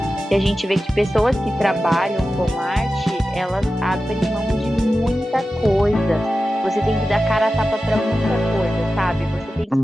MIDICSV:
0, 0, Header, 1, 7, 480
1, 0, Start_track
1, 0, Tempo, 576923
1, 1104, Time_signature, 4, 2, 24, 8
1, 8024, End_track
2, 0, Start_track
2, 0, Title_t, "Vibraphone"
2, 0, Program_c, 0, 11
2, 0, Note_on_c, 0, 79, 78
2, 137, Note_on_c, 0, 74, 71
2, 152, Note_off_c, 0, 79, 0
2, 827, Note_off_c, 0, 74, 0
2, 1114, Note_on_c, 0, 79, 88
2, 1333, Note_off_c, 0, 79, 0
2, 1361, Note_on_c, 0, 76, 83
2, 1800, Note_off_c, 0, 76, 0
2, 1850, Note_on_c, 0, 78, 80
2, 2084, Note_off_c, 0, 78, 0
2, 2089, Note_on_c, 0, 79, 89
2, 2764, Note_off_c, 0, 79, 0
2, 3036, Note_on_c, 0, 78, 84
2, 3254, Note_off_c, 0, 78, 0
2, 3278, Note_on_c, 0, 74, 82
2, 3513, Note_on_c, 0, 76, 80
2, 3519, Note_off_c, 0, 74, 0
2, 3733, Note_off_c, 0, 76, 0
2, 3758, Note_on_c, 0, 73, 71
2, 3921, Note_off_c, 0, 73, 0
2, 3936, Note_on_c, 0, 70, 50
2, 3990, Note_off_c, 0, 70, 0
2, 4006, Note_on_c, 0, 71, 73
2, 4683, Note_off_c, 0, 71, 0
2, 5195, Note_on_c, 0, 79, 95
2, 5685, Note_off_c, 0, 79, 0
2, 5689, Note_on_c, 0, 78, 83
2, 5770, Note_off_c, 0, 78, 0
2, 5775, Note_on_c, 0, 73, 52
2, 5796, Note_off_c, 0, 73, 0
2, 5809, Note_on_c, 0, 74, 66
2, 5910, Note_off_c, 0, 74, 0
2, 5925, Note_on_c, 0, 76, 78
2, 6362, Note_off_c, 0, 76, 0
2, 8024, End_track
3, 0, Start_track
3, 0, Title_t, "Violin section"
3, 0, Program_c, 1, 48
3, 0, Note_on_c, 1, 69, 79
3, 0, Note_on_c, 1, 81, 84
3, 594, Note_off_c, 1, 69, 0
3, 594, Note_off_c, 1, 81, 0
3, 613, Note_on_c, 1, 79, 81
3, 615, Note_on_c, 1, 67, 68
3, 1089, Note_off_c, 1, 79, 0
3, 1090, Note_off_c, 1, 67, 0
3, 1100, Note_on_c, 1, 81, 82
3, 1104, Note_on_c, 1, 69, 76
3, 2043, Note_off_c, 1, 81, 0
3, 2045, Note_off_c, 1, 69, 0
3, 2057, Note_on_c, 1, 71, 74
3, 2063, Note_on_c, 1, 83, 88
3, 3003, Note_off_c, 1, 71, 0
3, 3005, Note_off_c, 1, 83, 0
3, 3023, Note_on_c, 1, 81, 89
3, 3026, Note_on_c, 1, 69, 75
3, 4201, Note_off_c, 1, 81, 0
3, 4202, Note_off_c, 1, 69, 0
3, 4224, Note_on_c, 1, 66, 67
3, 4227, Note_on_c, 1, 78, 78
3, 4931, Note_off_c, 1, 66, 0
3, 4932, Note_off_c, 1, 78, 0
3, 4944, Note_on_c, 1, 61, 78
3, 4944, Note_on_c, 1, 76, 88
3, 4946, Note_on_c, 1, 69, 72
3, 8024, Note_off_c, 1, 61, 0
3, 8024, Note_off_c, 1, 69, 0
3, 8024, Note_off_c, 1, 76, 0
3, 8024, End_track
4, 0, Start_track
4, 0, Title_t, "Grand piano"
4, 0, Program_c, 2, 0
4, 0, Control_c, 2, 64, 127
4, 0, Note_on_c, 2, 55, 61
4, 0, Note_on_c, 2, 62, 57
4, 0, Note_on_c, 2, 63, 58
4, 0, Note_on_c, 2, 64, 69
4, 644, Note_off_c, 2, 55, 0
4, 651, Note_off_c, 2, 62, 0
4, 657, Note_off_c, 2, 64, 0
4, 1086, Note_on_c, 2, 49, 63
4, 1094, Note_on_c, 2, 55, 66
4, 1103, Note_on_c, 2, 59, 60
4, 1114, Control_c, 2, 64, 0
4, 1114, Note_on_c, 2, 69, 66
4, 1122, Note_off_c, 2, 63, 0
4, 1251, Control_c, 2, 64, 127
4, 1282, Note_off_c, 2, 49, 0
4, 1286, Note_off_c, 2, 55, 0
4, 1291, Note_off_c, 2, 59, 0
4, 1296, Note_off_c, 2, 69, 0
4, 1327, Note_on_c, 2, 49, 61
4, 1335, Note_on_c, 2, 55, 60
4, 1345, Note_on_c, 2, 59, 55
4, 1353, Note_on_c, 2, 69, 63
4, 1710, Note_off_c, 2, 49, 0
4, 1714, Note_off_c, 2, 55, 0
4, 1719, Note_off_c, 2, 59, 0
4, 1723, Note_off_c, 2, 69, 0
4, 1809, Note_on_c, 2, 49, 69
4, 1818, Note_on_c, 2, 55, 51
4, 1826, Note_on_c, 2, 59, 59
4, 1836, Note_on_c, 2, 67, 71
4, 2565, Note_off_c, 2, 49, 0
4, 2569, Note_off_c, 2, 55, 0
4, 2573, Note_off_c, 2, 59, 0
4, 2578, Note_off_c, 2, 67, 0
4, 3007, Note_on_c, 2, 47, 73
4, 3015, Note_on_c, 2, 54, 58
4, 3025, Note_on_c, 2, 62, 62
4, 3032, Note_on_c, 2, 69, 71
4, 3036, Control_c, 2, 64, 0
4, 3184, Control_c, 2, 64, 127
4, 3203, Note_off_c, 2, 47, 0
4, 3207, Note_off_c, 2, 54, 0
4, 3212, Note_off_c, 2, 62, 0
4, 3216, Note_off_c, 2, 69, 0
4, 3250, Note_on_c, 2, 47, 65
4, 3260, Note_on_c, 2, 54, 55
4, 3268, Note_on_c, 2, 62, 55
4, 3276, Note_on_c, 2, 66, 61
4, 3632, Note_off_c, 2, 47, 0
4, 3637, Note_off_c, 2, 54, 0
4, 3641, Note_off_c, 2, 62, 0
4, 3645, Note_off_c, 2, 66, 0
4, 3728, Note_on_c, 2, 47, 61
4, 3737, Note_on_c, 2, 54, 60
4, 3746, Note_on_c, 2, 61, 40
4, 3754, Note_on_c, 2, 69, 70
4, 3800, Note_off_c, 2, 61, 0
4, 3801, Note_on_c, 2, 62, 54
4, 4485, Note_off_c, 2, 47, 0
4, 4489, Note_off_c, 2, 54, 0
4, 4498, Note_off_c, 2, 69, 0
4, 4521, Note_off_c, 2, 62, 0
4, 4933, Note_on_c, 2, 57, 79
4, 4942, Note_on_c, 2, 64, 79
4, 4951, Note_on_c, 2, 67, 78
4, 4956, Control_c, 2, 64, 0
4, 4960, Note_on_c, 2, 73, 92
4, 5118, Control_c, 2, 64, 127
4, 5687, Note_off_c, 2, 57, 0
4, 5692, Note_off_c, 2, 64, 0
4, 5696, Note_off_c, 2, 67, 0
4, 5701, Note_off_c, 2, 73, 0
4, 6614, Note_on_c, 2, 57, 78
4, 6622, Note_on_c, 2, 64, 68
4, 6632, Note_on_c, 2, 67, 70
4, 6640, Note_on_c, 2, 73, 92
4, 6807, Note_off_c, 2, 57, 0
4, 6811, Note_off_c, 2, 64, 0
4, 6815, Note_off_c, 2, 67, 0
4, 6820, Note_off_c, 2, 73, 0
4, 6856, Note_on_c, 2, 57, 88
4, 6863, Note_on_c, 2, 64, 72
4, 6874, Note_on_c, 2, 67, 76
4, 6882, Note_on_c, 2, 71, 75
4, 6927, Note_off_c, 2, 71, 0
4, 6938, Note_on_c, 2, 73, 89
4, 7607, Note_off_c, 2, 57, 0
4, 7611, Note_off_c, 2, 64, 0
4, 7616, Note_off_c, 2, 67, 0
4, 7649, Note_off_c, 2, 73, 0
4, 8024, End_track
5, 0, Start_track
5, 0, Title_t, "Fingered electric bass"
5, 0, Program_c, 3, 33
5, 0, Note_on_c, 3, 33, 85
5, 104, Note_off_c, 3, 33, 0
5, 268, Note_on_c, 3, 35, 86
5, 463, Note_off_c, 3, 35, 0
5, 744, Note_on_c, 3, 37, 65
5, 869, Note_off_c, 3, 37, 0
5, 869, Note_on_c, 3, 36, 79
5, 1064, Note_off_c, 3, 36, 0
5, 1106, Note_on_c, 3, 37, 84
5, 1302, Note_off_c, 3, 37, 0
5, 1827, Note_on_c, 3, 35, 75
5, 2024, Note_off_c, 3, 35, 0
5, 2302, Note_on_c, 3, 37, 85
5, 2501, Note_off_c, 3, 37, 0
5, 2664, Note_on_c, 3, 35, 74
5, 2763, Note_off_c, 3, 35, 0
5, 2909, Note_on_c, 3, 34, 79
5, 3006, Note_off_c, 3, 34, 0
5, 3025, Note_on_c, 3, 35, 93
5, 3713, Note_off_c, 3, 35, 0
5, 3749, Note_on_c, 3, 37, 71
5, 3945, Note_off_c, 3, 37, 0
5, 4109, Note_on_c, 3, 30, 79
5, 4305, Note_off_c, 3, 30, 0
5, 4588, Note_on_c, 3, 28, 59
5, 4686, Note_off_c, 3, 28, 0
5, 4711, Note_on_c, 3, 32, 80
5, 4906, Note_off_c, 3, 32, 0
5, 4951, Note_on_c, 3, 33, 89
5, 5146, Note_off_c, 3, 33, 0
5, 5672, Note_on_c, 3, 31, 76
5, 5867, Note_off_c, 3, 31, 0
5, 5912, Note_on_c, 3, 33, 75
5, 6107, Note_off_c, 3, 33, 0
5, 6272, Note_on_c, 3, 31, 82
5, 6368, Note_off_c, 3, 31, 0
5, 6513, Note_on_c, 3, 33, 80
5, 6608, Note_off_c, 3, 33, 0
5, 6754, Note_on_c, 3, 32, 84
5, 6849, Note_off_c, 3, 32, 0
5, 6873, Note_on_c, 3, 33, 82
5, 7555, Note_off_c, 3, 33, 0
5, 7595, Note_on_c, 3, 31, 76
5, 7787, Note_off_c, 3, 31, 0
5, 7954, Note_on_c, 3, 40, 79
5, 8024, Note_off_c, 3, 40, 0
5, 8024, End_track
6, 0, Start_track
6, 0, Title_t, "Muted fingered electric bass strokes"
6, 150, Note_on_c, 9, 29, 46
6, 233, Note_off_c, 9, 29, 0
6, 7837, Note_on_c, 9, 29, 45
6, 7920, Note_off_c, 9, 29, 0
6, 8024, End_track
7, 0, Start_track
7, 0, Title_t, "Drums"
7, 21, Note_on_c, 9, 64, 65
7, 24, Note_on_c, 9, 42, 57
7, 104, Note_off_c, 9, 64, 0
7, 107, Note_off_c, 9, 42, 0
7, 148, Note_on_c, 9, 42, 89
7, 149, Note_on_c, 9, 62, 35
7, 231, Note_off_c, 9, 42, 0
7, 232, Note_off_c, 9, 62, 0
7, 261, Note_on_c, 9, 42, 46
7, 344, Note_off_c, 9, 42, 0
7, 380, Note_on_c, 9, 36, 67
7, 380, Note_on_c, 9, 42, 60
7, 383, Note_on_c, 9, 63, 57
7, 463, Note_off_c, 9, 36, 0
7, 463, Note_off_c, 9, 42, 0
7, 466, Note_off_c, 9, 63, 0
7, 505, Note_on_c, 9, 42, 47
7, 589, Note_off_c, 9, 42, 0
7, 632, Note_on_c, 9, 38, 96
7, 715, Note_off_c, 9, 38, 0
7, 741, Note_on_c, 9, 42, 51
7, 742, Note_on_c, 9, 36, 92
7, 824, Note_off_c, 9, 42, 0
7, 825, Note_off_c, 9, 36, 0
7, 860, Note_on_c, 9, 42, 71
7, 871, Note_on_c, 9, 62, 29
7, 871, Note_on_c, 9, 63, 57
7, 871, Note_on_c, 9, 64, 58
7, 944, Note_off_c, 9, 42, 0
7, 954, Note_off_c, 9, 62, 0
7, 954, Note_off_c, 9, 63, 0
7, 954, Note_off_c, 9, 64, 0
7, 982, Note_on_c, 9, 42, 51
7, 984, Note_on_c, 9, 36, 86
7, 1065, Note_off_c, 9, 42, 0
7, 1067, Note_off_c, 9, 36, 0
7, 1102, Note_on_c, 9, 36, 99
7, 1102, Note_on_c, 9, 42, 73
7, 1106, Note_on_c, 9, 62, 23
7, 1185, Note_off_c, 9, 36, 0
7, 1185, Note_off_c, 9, 42, 0
7, 1190, Note_off_c, 9, 62, 0
7, 1219, Note_on_c, 9, 42, 43
7, 1302, Note_off_c, 9, 42, 0
7, 1339, Note_on_c, 9, 42, 63
7, 1344, Note_on_c, 9, 62, 24
7, 1344, Note_on_c, 9, 63, 56
7, 1422, Note_off_c, 9, 42, 0
7, 1427, Note_off_c, 9, 62, 0
7, 1427, Note_off_c, 9, 63, 0
7, 1465, Note_on_c, 9, 42, 44
7, 1466, Note_on_c, 9, 63, 51
7, 1548, Note_off_c, 9, 42, 0
7, 1550, Note_off_c, 9, 63, 0
7, 1582, Note_on_c, 9, 62, 29
7, 1594, Note_on_c, 9, 38, 101
7, 1665, Note_off_c, 9, 62, 0
7, 1677, Note_off_c, 9, 38, 0
7, 1709, Note_on_c, 9, 42, 44
7, 1712, Note_on_c, 9, 38, 30
7, 1792, Note_off_c, 9, 42, 0
7, 1796, Note_off_c, 9, 38, 0
7, 1813, Note_on_c, 9, 46, 49
7, 1823, Note_on_c, 9, 36, 81
7, 1825, Note_on_c, 9, 62, 29
7, 1825, Note_on_c, 9, 64, 64
7, 1896, Note_off_c, 9, 46, 0
7, 1907, Note_off_c, 9, 36, 0
7, 1908, Note_off_c, 9, 62, 0
7, 1908, Note_off_c, 9, 64, 0
7, 1940, Note_on_c, 9, 42, 54
7, 1943, Note_on_c, 9, 64, 69
7, 2024, Note_off_c, 9, 42, 0
7, 2026, Note_off_c, 9, 64, 0
7, 2060, Note_on_c, 9, 36, 87
7, 2064, Note_on_c, 9, 42, 81
7, 2143, Note_off_c, 9, 36, 0
7, 2147, Note_off_c, 9, 42, 0
7, 2176, Note_on_c, 9, 42, 46
7, 2259, Note_off_c, 9, 42, 0
7, 2297, Note_on_c, 9, 42, 61
7, 2298, Note_on_c, 9, 36, 74
7, 2301, Note_on_c, 9, 62, 31
7, 2301, Note_on_c, 9, 63, 56
7, 2380, Note_off_c, 9, 42, 0
7, 2381, Note_off_c, 9, 36, 0
7, 2384, Note_off_c, 9, 62, 0
7, 2384, Note_off_c, 9, 63, 0
7, 2421, Note_on_c, 9, 42, 42
7, 2504, Note_off_c, 9, 42, 0
7, 2548, Note_on_c, 9, 38, 84
7, 2631, Note_off_c, 9, 38, 0
7, 2659, Note_on_c, 9, 42, 48
7, 2661, Note_on_c, 9, 36, 93
7, 2742, Note_off_c, 9, 42, 0
7, 2744, Note_off_c, 9, 36, 0
7, 2778, Note_on_c, 9, 42, 59
7, 2788, Note_on_c, 9, 62, 30
7, 2788, Note_on_c, 9, 63, 59
7, 2788, Note_on_c, 9, 64, 58
7, 2861, Note_off_c, 9, 42, 0
7, 2871, Note_off_c, 9, 62, 0
7, 2871, Note_off_c, 9, 63, 0
7, 2871, Note_off_c, 9, 64, 0
7, 2899, Note_on_c, 9, 42, 51
7, 2982, Note_off_c, 9, 42, 0
7, 3018, Note_on_c, 9, 42, 77
7, 3022, Note_on_c, 9, 36, 101
7, 3027, Note_on_c, 9, 62, 23
7, 3102, Note_off_c, 9, 42, 0
7, 3105, Note_off_c, 9, 36, 0
7, 3110, Note_off_c, 9, 62, 0
7, 3138, Note_on_c, 9, 42, 46
7, 3221, Note_off_c, 9, 42, 0
7, 3257, Note_on_c, 9, 42, 71
7, 3260, Note_on_c, 9, 63, 55
7, 3340, Note_off_c, 9, 42, 0
7, 3343, Note_off_c, 9, 63, 0
7, 3384, Note_on_c, 9, 42, 43
7, 3386, Note_on_c, 9, 63, 49
7, 3467, Note_off_c, 9, 42, 0
7, 3469, Note_off_c, 9, 63, 0
7, 3504, Note_on_c, 9, 62, 27
7, 3512, Note_on_c, 9, 38, 108
7, 3587, Note_off_c, 9, 62, 0
7, 3596, Note_off_c, 9, 38, 0
7, 3631, Note_on_c, 9, 42, 48
7, 3635, Note_on_c, 9, 38, 32
7, 3714, Note_off_c, 9, 42, 0
7, 3718, Note_off_c, 9, 38, 0
7, 3734, Note_on_c, 9, 42, 72
7, 3745, Note_on_c, 9, 36, 85
7, 3747, Note_on_c, 9, 63, 39
7, 3747, Note_on_c, 9, 64, 55
7, 3817, Note_off_c, 9, 42, 0
7, 3828, Note_off_c, 9, 36, 0
7, 3830, Note_off_c, 9, 63, 0
7, 3830, Note_off_c, 9, 64, 0
7, 3860, Note_on_c, 9, 64, 69
7, 3861, Note_on_c, 9, 42, 49
7, 3943, Note_off_c, 9, 64, 0
7, 3944, Note_off_c, 9, 42, 0
7, 3981, Note_on_c, 9, 36, 86
7, 3984, Note_on_c, 9, 42, 92
7, 3988, Note_on_c, 9, 62, 30
7, 4064, Note_off_c, 9, 36, 0
7, 4067, Note_off_c, 9, 42, 0
7, 4071, Note_off_c, 9, 62, 0
7, 4097, Note_on_c, 9, 42, 46
7, 4180, Note_off_c, 9, 42, 0
7, 4217, Note_on_c, 9, 42, 71
7, 4219, Note_on_c, 9, 36, 71
7, 4219, Note_on_c, 9, 63, 64
7, 4301, Note_off_c, 9, 42, 0
7, 4302, Note_off_c, 9, 63, 0
7, 4303, Note_off_c, 9, 36, 0
7, 4343, Note_on_c, 9, 42, 47
7, 4426, Note_off_c, 9, 42, 0
7, 4458, Note_on_c, 9, 62, 33
7, 4473, Note_on_c, 9, 38, 45
7, 4541, Note_off_c, 9, 62, 0
7, 4556, Note_off_c, 9, 38, 0
7, 4703, Note_on_c, 9, 45, 80
7, 4704, Note_on_c, 9, 62, 27
7, 4704, Note_on_c, 9, 63, 62
7, 4704, Note_on_c, 9, 64, 64
7, 4786, Note_off_c, 9, 45, 0
7, 4788, Note_off_c, 9, 62, 0
7, 4788, Note_off_c, 9, 63, 0
7, 4788, Note_off_c, 9, 64, 0
7, 4823, Note_on_c, 9, 43, 74
7, 4906, Note_off_c, 9, 43, 0
7, 8024, End_track
0, 0, End_of_file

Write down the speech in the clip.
que a gente vê que pessoas que trabalham com arte, elas abrem mão de muita coisa. Você tem que dar cara a tapa para muita coisa, sabe? Você tem que Uhum.